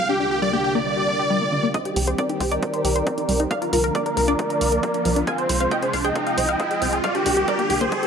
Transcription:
Already playing: analog synth pad C2 D3 G3 A#3 F4
0.09 synth arpeggio sound D4, supersaw synth G4
0.20 synth arpeggio sound D4, supersaw synth G4
0.31 synth arpeggio sound G4, supersaw synth G4
0.42 synth arpeggio sound G3, supersaw synth D5
0.53 synth arpeggio sound A#3, supersaw synth G4
0.64 synth arpeggio sound G4, supersaw synth G4
0.75 synth arpeggio sound A#3, supersaw synth D5
0.86 synth arpeggio sound G3
0.97 synth arpeggio sound G4
1.08 synth arpeggio sound D4
1.19 synth arpeggio sound G4
1.30 synth arpeggio sound G3
1.41 synth arpeggio sound A#3
1.52 synth arpeggio sound D3
1.63 synth arpeggio sound A#3
1.74 analog synth pad D#3 G3 C4 G4, synth arpeggio sound C4, supersaw synth C5 D#5, synth pluck D#5, kick, closed hi-hat, riser
1.85 supersaw synth G4, synth arpeggio sound G4, synth pluck G4, closed hi-hat
1.96 analog synth bass C2, synth arpeggio sound G4, synth pluck G4, supersaw synth G4, open hi-hat
2.07 supersaw synth G4, synth pluck G4, synth arpeggio sound C5, closed hi-hat
2.18 synth arpeggio sound C4, supersaw synth A#4 D5, synth pluck D5, kick, closed hi-hat
2.29 synth arpeggio sound D#4, synth pluck G4, supersaw synth G4, closed hi-hat
2.40 analog synth bass C2, synth pluck G4, supersaw synth G4, synth arpeggio sound C5, kick, open hi-hat
2.52 synth arpeggio sound D#4, supersaw synth A#4 D5, synth pluck D5, closed hi-hat
2.63 synth arpeggio sound C4, kick, closed hi-hat
2.74 synth arpeggio sound C5, closed hi-hat
2.85 analog synth bass C2, synth arpeggio sound G4, open hi-hat
2.96 synth arpeggio sound C5, closed hi-hat
3.07 synth arpeggio sound C4, kick, closed hi-hat
3.18 synth arpeggio sound D#4, closed hi-hat
3.29 analog synth bass C2, synth arpeggio sound G3, open hi-hat
3.40 synth arpeggio sound D#4, closed hi-hat
3.51 analog synth pad D3 F3 A#3 F4, synth arpeggio sound A#3, supersaw synth D5 F5, synth pluck F5, kick, closed hi-hat
3.62 synth arpeggio sound F4, synth pluck A#4, supersaw synth A#4, closed hi-hat
3.73 analog synth bass C2, synth arpeggio sound F4, synth pluck A#4, supersaw synth A#4, open hi-hat
3.84 synth pluck A#4, synth arpeggio sound A#4, supersaw synth A#4, closed hi-hat
3.95 synth arpeggio sound A#3, supersaw synth A#4 D5, synth pluck D5, kick, closed hi-hat
4.06 synth arpeggio sound D4, synth pluck A#4, supersaw synth A#4, closed hi-hat
4.17 analog synth bass C2, synth arpeggio sound A#4, synth pluck A#4, supersaw synth A#4, open hi-hat
4.28 synth arpeggio sound D4, supersaw synth A#4 D5, synth pluck D5, closed hi-hat
4.39 synth arpeggio sound A#3, kick, closed hi-hat
4.50 synth arpeggio sound A#4, closed hi-hat
4.61 analog synth bass C2, synth arpeggio sound F4, open hi-hat
4.72 synth arpeggio sound A#4, closed hi-hat
4.83 synth arpeggio sound A#3, kick, closed hi-hat
4.94 synth arpeggio sound D4, closed hi-hat
5.05 analog synth bass C2, synth arpeggio sound F3, open hi-hat
5.16 synth arpeggio sound D4, closed hi-hat
5.27 analog synth pad C3 G#3, synth arpeggio sound F4, supersaw synth F5 G#5, synth pluck G#5, kick, closed hi-hat
5.38 supersaw synth C5, synth arpeggio sound C5, synth pluck C5, closed hi-hat
5.49 analog synth bass C2, synth arpeggio sound C5, synth pluck C5, supersaw synth C5, open hi-hat
5.60 supersaw synth C5, synth pluck C5, synth arpeggio sound F5, closed hi-hat
5.71 synth arpeggio sound F4, supersaw synth D#5 G5, synth pluck G5, kick, closed hi-hat
5.82 synth arpeggio sound G#4, supersaw synth C5, synth pluck C5, closed hi-hat
5.93 analog synth bass C2, synth pluck C5, supersaw synth C5, synth arpeggio sound F5, kick, open hi-hat
6.05 synth arpeggio sound G#4, supersaw synth D#5 G5, synth pluck G5, closed hi-hat
6.16 synth arpeggio sound F4, kick, closed hi-hat
6.27 synth arpeggio sound F5, closed hi-hat
6.38 analog synth bass C2, synth arpeggio sound C5, open hi-hat
6.49 synth arpeggio sound F5, closed hi-hat
6.60 synth arpeggio sound F4, kick, closed hi-hat
6.71 synth arpeggio sound G#4, closed hi-hat
6.82 analog synth bass C2, synth arpeggio sound C4, open hi-hat
6.93 synth arpeggio sound G#4, closed hi-hat
7.04 analog synth pad D3 G3 A#3 F4, synth arpeggio sound G3, supersaw synth D5 F5, synth pluck F5, kick, closed hi-hat
7.15 synth arpeggio sound D4, supersaw synth G4, synth pluck G4, closed hi-hat
7.26 analog synth bass C2, synth arpeggio sound D4, synth pluck G4, supersaw synth G4, open hi-hat
7.37 synth arpeggio sound G4, synth pluck G4, supersaw synth G4, closed hi-hat
7.48 synth arpeggio sound G3, supersaw synth A#4 D5, synth pluck D5, kick, closed hi-hat
7.59 synth arpeggio sound A#3, synth pluck G4, supersaw synth G4, closed hi-hat
7.70 analog synth bass C2, synth arpeggio sound G4, synth pluck G4, supersaw synth G4, open hi-hat
7.81 synth arpeggio sound A#3, supersaw synth G4 C5, synth pluck C5, closed hi-hat
7.92 synth arpeggio sound G3, kick, closed hi-hat
8.03 synth arpeggio sound G4, closed hi-hat

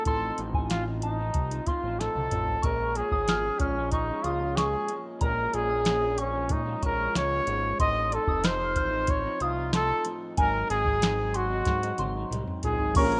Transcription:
0.05 analog synth bass A1, clean electric guitar A2 F3 C4 D#4, trumpet A4, synth bell C6, kick, closed hi-hat
0.38 analog synth bass A1, clean electric guitar A2 F3 C4 D#4, closed hi-hat
0.54 clean electric guitar F3 C4 D#4, synth bell G#5, kick
0.70 clean electric guitar A2 F3 C4 D#4, trumpet F4, snare, closed hi-hat
0.87 clean electric guitar F3 C4 D#4
1.02 trumpet D#4, synth bell A5, closed hi-hat
1.18 clean electric guitar F3 C4 D#4
1.34 analog synth bass C2, kick, closed hi-hat
1.51 clean electric guitar F3 C4 D#4, closed hi-hat
1.67 analog synth bass A1, clean electric guitar A2 F3 C4 D#4, trumpet F4, synth bell C6, kick, closed hi-hat
1.83 analog synth bass A1, clean electric guitar F3 C4 D#4
1.99 clean electric guitar A2 F3 C4 D#4, trumpet A4, snare, closed hi-hat
2.14 analog synth bass C2, clean electric guitar F3 C4 D#4, high tom
2.31 analog synth bass A1, clean electric guitar A2 F3 C4 D#4, closed hi-hat, mid tom
2.48 floor tom
2.62 analog synth bass A#1, clean electric guitar A#2 F3 G#3 C#4, trumpet A#4, synth bell C#6, kick, closed hi-hat
2.95 clean electric guitar A#2 F3 G#3 C#4, trumpet G#4, closed hi-hat
3.12 analog synth bass G#1, clean electric guitar F3 G#3 C#4, synth bell D#6, kick
3.28 clean electric guitar A#2 F3 G#3 C#4, synth bell F6, snare, closed hi-hat
3.44 clean electric guitar F3 G#3 C#4
3.60 analog synth bass A#1, trumpet C#4, synth bell F6, kick, closed hi-hat
3.77 clean electric guitar F3 G#3 C#4
3.91 trumpet D#4, synth bell C#6, kick, closed hi-hat
4.10 clean electric guitar F3 G#3 C#4
4.23 analog synth bass C#2, clean electric guitar A#2 F3 G#3 C#4, trumpet F4, synth bell D#6, closed hi-hat
4.41 clean electric guitar F3 G#3 C#4
4.57 clean electric guitar A#2 F3 G#3 C#4, trumpet G#4, synth bell C#6, snare, closed hi-hat
4.88 clean electric guitar A#2 F3 G#3 C#4, closed hi-hat
5.21 analog synth bass A#1, clean electric guitar A#2 F3 G#3 C#4, trumpet A#4, synth bell A#5, kick, closed hi-hat
5.53 analog synth bass A#1, clean electric guitar A#2 F3 G#3 C#4, trumpet G#4, closed hi-hat
5.69 clean electric guitar F3 G#3 C#4, synth bell D#6
5.85 clean electric guitar A#2 F3 G#3 C#4, snare, closed hi-hat
6.01 clean electric guitar F3 G#3 C#4
6.18 trumpet C#4, synth bell C#6, closed hi-hat
6.34 clean electric guitar F3 G#3 C#4
6.49 analog synth bass A#2, trumpet D#4, kick, closed hi-hat
6.66 clean electric guitar F3 G#3 C#4
6.82 analog synth bass A#1, clean electric guitar A#2 F3 G#3 C#4, trumpet A#4, synth bell C#6, kick, closed hi-hat
6.98 clean electric guitar F3 G#3 C#4
7.15 analog synth bass C#2, clean electric guitar A#2 F3 G#3 C#4, trumpet C#5, snare, closed hi-hat
7.46 analog synth bass G#1, clean electric guitar A#2 F3 G#3 C#4, closed hi-hat
7.79 analog synth bass A1, clean electric guitar A2 F3 C4 D#4, trumpet D#5, synth bell C6, kick, closed hi-hat
8.11 clean electric guitar A2 F3 C4 D#4, trumpet A4, closed hi-hat
8.27 analog synth bass F1, clean electric guitar F3 C4 D#4, synth bell D#6, kick
8.43 clean electric guitar A2 F3 C4 D#4, trumpet C5, synth bell F6, snare, closed hi-hat
8.58 clean electric guitar F3 C4 D#4
8.76 analog synth bass A1, synth bell F6, kick, closed hi-hat
8.91 clean electric guitar F3 C4 D#4
9.07 trumpet C#5, synth bell C6, kick, closed hi-hat
9.24 clean electric guitar F3 C4 D#4
9.40 analog synth bass C2, clean electric guitar A2 F3 C4 D#4, trumpet F4, synth bell D#6, closed hi-hat
9.56 clean electric guitar F3 C4 D#4
9.72 clean electric guitar A2 F3 C4 D#4, trumpet A4, synth bell C6, snare, closed hi-hat
9.88 clean electric guitar F3 C4 D#4
10.04 clean electric guitar A2 F3 C4 D#4, closed hi-hat
10.37 analog synth bass G#1, clean electric guitar G#2 F#3 C4 D#4, trumpet A#4, synth bell G#5, kick, closed hi-hat
10.69 analog synth bass G#1, clean electric guitar G#2 F#3 C4 D#4, trumpet G#4, closed hi-hat
10.85 clean electric guitar F#3 C4 D#4, synth bell D#6, kick
11.01 clean electric guitar G#2 F#3 C4 D#4, snare, closed hi-hat
11.18 clean electric guitar F#3 C4 D#4
11.34 trumpet F#4, synth bell C6, closed hi-hat
11.50 clean electric guitar F#3 C4 D#4
11.65 analog synth bass G#2, kick, snare, closed hi-hat
11.81 clean electric guitar F#3 C4 D#4, closed hi-hat
11.98 analog synth bass G#1, clean electric guitar G#2 F#3 C4 D#4, synth bell C6, closed hi-hat, high tom
12.15 clean electric guitar F#3 C4 D#4
12.31 analog synth bass C2, clean electric guitar G#2 F#3 C4 D#4, closed hi-hat, mid tom
12.48 mid tom
12.63 analog synth bass A#1, clean electric guitar G#2 F#3 C4 D#4, trumpet G#4, closed hi-hat, floor tom
12.79 analog synth bass G#1, floor tom
12.94 analog synth bass A#1, clean electric guitar A#2 G#3 C#4 F4, synth keys F3 A#3 C#4, trumpet A#4, synth bell C#6, kick, closed hi-hat, crash
12.99 synth keys G4
13.06 synth keys G#4
13.12 closed hi-hat

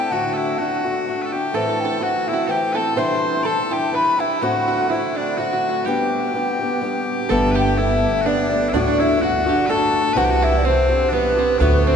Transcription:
Already playing: steel-string acoustic guitar C4 E4 A4, bagpipes G4, flute G5
0.10 steel-string acoustic guitar D2 A2 D3 A3 D4 F#4, bagpipes F#4, flute F#5
0.33 bagpipes A4, flute E5
0.37 bagpipes E4
0.58 steel-string acoustic guitar D3 A3 D4 F#4, bagpipes F#4, flute F#5
0.84 steel-string acoustic guitar D3 A3 D4 F#4
1.06 steel-string acoustic guitar D3 A3 D4 F#4
1.22 bagpipes A4 B4
1.32 steel-string acoustic guitar D3 A3 D4 F#4, bagpipes G4, flute G5
1.53 steel-string acoustic guitar A2 E3 A3 C4 E4, five-string banjo A4, bagpipes A4, flute A5
1.69 five-string banjo A4
1.80 flute G5
1.85 five-string banjo A4
2.01 steel-string acoustic guitar E3 A3 C4 E4, five-string banjo F#4, bagpipes F#4, flute F#5
2.17 five-string banjo F#4
2.27 steel-string acoustic guitar A3 C4 E4, bagpipes E4, flute E5
2.33 five-string banjo F#4
2.47 steel-string acoustic guitar E3 A3 C4, five-string banjo G4, bagpipes G4 A4, flute G5
2.52 steel-string acoustic guitar E4
2.73 steel-string acoustic guitar A3 E4, five-string banjo A4, bagpipes B4, flute A5
2.77 steel-string acoustic guitar C4, bagpipes A4
2.96 steel-string acoustic guitar C3 E3 G3 D4 E4, five-string banjo C5, bagpipes C5, flute C6
3.43 steel-string acoustic guitar E3 G3 D4, five-string banjo A4, bagpipes A4 D5, flute A5
3.65 flute A5
3.71 steel-string acoustic guitar G3 D4 E4, five-string banjo G4, bagpipes G4, flute G5
3.92 steel-string acoustic guitar E3 G3 D4 E4, five-string banjo B4, bagpipes B4, flute B5
4.18 steel-string acoustic guitar G3 D4 E4, bagpipes E4, five-string banjo E4, flute E5
4.41 steel-string acoustic guitar D2 A2 D3 A3 C4 F#4, bagpipes F#4, five-string banjo F#4, flute F#5
4.68 five-string banjo F#4
4.89 steel-string acoustic guitar D3 A3 C4 F#4, five-string banjo E4, bagpipes E4, flute E5
5.15 five-string banjo D4, bagpipes D4, flute D5
5.37 steel-string acoustic guitar D3 A3 C4 F#4, bagpipes F#4, five-string banjo F#4, flute F#5
5.53 five-string banjo F#4
5.69 five-string banjo F#4
5.85 steel-string acoustic guitar G3 B3 D4 G4, five-string banjo G4, bagpipes G4, flute G5
6.34 steel-string acoustic guitar G3 B3 D4 G4
6.59 steel-string acoustic guitar B3 D4 G4
6.81 steel-string acoustic guitar G3 B3 D4 G4
7.29 upright bass G1, steel-string acoustic guitar G2 D3 G3 A3 B3 D4, five-string banjo A4, bagpipes A4, flute A5
7.51 five-string banjo G4, bagpipes B4
7.56 bagpipes G4, flute G5
7.77 steel-string acoustic guitar G3 A3 B3 D4, five-string banjo E4, bagpipes E4, flute E5
8.22 steel-string acoustic guitar G3, bagpipes F#4
8.26 steel-string acoustic guitar A3 B3 D4, five-string banjo D4, bagpipes D4, flute D5
8.50 steel-string acoustic guitar G3 A3 B3 D4
8.69 bagpipes E4
8.73 upright bass D2, steel-string acoustic guitar D2 A2 D3 A3 D4 F#4, bagpipes D4, five-string banjo D4, flute D5
8.80 five-string banjo D4
8.88 five-string banjo D4
8.99 bagpipes E4, five-string banjo E4, flute E5
9.20 steel-string acoustic guitar D3 A3 D4 F#4, bagpipes F#4, five-string banjo F#4, flute F#5
9.46 steel-string acoustic guitar D3 A3 D4 F#4, five-string banjo G4
9.66 steel-string acoustic guitar D3 A3 D4, bagpipes A4 B4, flute A5
9.70 steel-string acoustic guitar F#4, five-string banjo A4
10.13 upright bass C2, steel-string acoustic guitar C3 E3 G3, bagpipes B4
10.17 steel-string acoustic guitar C4 G4, bagpipes F#4, five-string banjo F#4, flute F#5
10.24 bagpipes G4
10.30 bagpipes F#4
10.42 five-string banjo E4, bagpipes E4, flute E5
10.58 flute D5
10.63 steel-string acoustic guitar E3 G3 C4 G4, five-string banjo C4, bagpipes C4, flute C5
10.89 steel-string acoustic guitar G3 C4 G4
11.09 steel-string acoustic guitar E3 G3, five-string banjo B3, bagpipes D4, flute B4
11.13 bagpipes B3, steel-string acoustic guitar C4 G4
11.37 steel-string acoustic guitar G3 C4 G4, five-string banjo C4
11.58 steel-string acoustic guitar D2 A2 D3 A3 D4 F#4, upright bass D2, five-string banjo B3, bagpipes B3 D4, flute B4
11.86 five-string banjo C4, bagpipes C4, flute C5

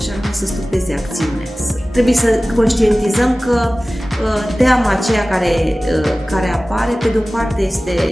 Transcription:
Already playing: analog synth pad A#3 C#4 D#4 D#5, soft synth lead C5
0.00 analog synth bass D#1, synth stab F#3 A#3 C#4 D#4 F4, kick, open hi-hat, shaker
0.14 analog synth bass F#1, clap, closed hi-hat, high conga, shaker
0.24 kick, clap, closed hi-hat, shaker
0.38 shaker
0.49 analog synth bass D#1, synth stab F#3 A#3 C#4 D#4 F4, open hi-hat, high conga, shaker
0.62 closed hi-hat, shaker
0.73 analog synth bass D#1, soft synth lead C#5, kick, closed hi-hat, shaker
0.87 high conga, shaker
0.97 analog synth bass D#1, soft synth lead C5, cross-stick, open hi-hat, shaker
1.11 synth stab F#3 A#3 C#4 D#4 F4, cross-stick, closed hi-hat, shaker
1.21 kick, clap, closed hi-hat, high conga, shaker
1.35 shaker
1.46 open hi-hat, shaker
1.59 analog synth bass C#2, synth stab F#3 A#3 C#4 D#4 F4, closed hi-hat, high conga, low conga, shaker
1.70 soft synth lead D#5, kick, closed hi-hat, shaker
1.83 shaker
1.94 analog synth bass D#1, synth stab F#3 A#3 C#4 D#4 F4, open hi-hat, shaker
2.08 analog synth bass A#1, soft synth lead F5, closed hi-hat, high conga, shaker
2.18 kick, clap, closed hi-hat, shaker
2.32 low conga, shaker
2.42 analog synth bass D#1, synth stab F#3 A#3 C#4 D#4 F4, soft synth lead F#5, open hi-hat, high conga, shaker
2.56 closed hi-hat, shaker
2.67 kick, closed hi-hat, shaker
2.80 high conga, shaker
2.91 analog synth bass D#1, cross-stick, open hi-hat, shaker
3.04 synth stab F3 F#3 A#3 C#4 D#4, cross-stick, closed hi-hat, shaker
3.15 kick, clap, closed hi-hat, high conga, shaker
3.29 shaker
3.39 open hi-hat, shaker
3.52 analog synth bass C#2, synth stab F3 F#3 A#3 C#4 D#4, closed hi-hat, high conga, low conga, shaker
3.63 kick, closed hi-hat, shaker
3.77 shaker
3.87 analog synth bass D#1, synth stab F#3 A#3 C#4 D#4 F4, kick, open hi-hat, shaker
4.00 analog synth bass F#1, clap, closed hi-hat, high conga, shaker
4.12 kick, clap, closed hi-hat, shaker
4.25 analog synth bass D#2, shaker
4.36 synth stab F#3 A#3 C#4 D#4 F4, snare, open hi-hat, high conga, shaker
4.50 analog synth bass A#1, snare, closed hi-hat, shaker
4.60 analog synth bass G#1, analog synth pad G#3 B3 F#4 A#4, soft synth lead D#5, kick, closed hi-hat, crash, shaker
4.74 high conga, shaker
4.84 analog synth bass G#1, soft synth lead F5, cross-stick, open hi-hat, shaker
4.98 synth stab B3 D#4 F#4 G#4 A#4, cross-stick, closed hi-hat, shaker
5.08 kick, clap, closed hi-hat, high conga, shaker
5.22 shaker
5.33 open hi-hat, shaker
5.46 analog synth bass F#1, synth stab B3 D#4 F#4 G#4 A#4, closed hi-hat, high conga, low conga, shaker
5.57 soft synth lead F#5, kick, closed hi-hat, shaker
5.71 shaker
5.81 analog synth bass G#1, synth stab B3 D#4 F#4 G#4 A#4, soft synth lead F#5, open hi-hat, shaker
5.95 analog synth bass D#2, closed hi-hat, high conga, shaker
6.05 kick, clap, closed hi-hat, shaker
6.19 low conga, shaker
6.29 analog synth bass G#1, synth stab B3 D#4 F#4 G#4 A#4, soft synth lead D#5, open hi-hat, high conga, shaker
6.43 closed hi-hat, shaker
6.54 kick, closed hi-hat, shaker
6.67 high conga, shaker
6.78 analog synth bass G#1, cross-stick, open hi-hat, shaker
6.91 synth stab B3 D#4 F#4 G#4 A#4, cross-stick, closed hi-hat, shaker
7.02 kick, clap, closed hi-hat, high conga, shaker
7.15 shaker
7.26 open hi-hat, shaker
7.39 analog synth bass F#1, synth stab B3 D#4 F#4 G#4 A#4, closed hi-hat, high conga, low conga, shaker
7.50 kick, closed hi-hat, shaker
7.64 shaker
7.74 analog synth bass G#1, synth stab B3 D#4 F#4 G#4 A#4, kick, open hi-hat, shaker
7.88 analog synth bass B1, clap, closed hi-hat, high conga, shaker
7.99 kick, clap, closed hi-hat, shaker

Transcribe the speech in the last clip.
și anume să stupeze acțiune. Trebuie să conștientizăm că Uh, teama aceea care, uh, care apare, pe de o parte este,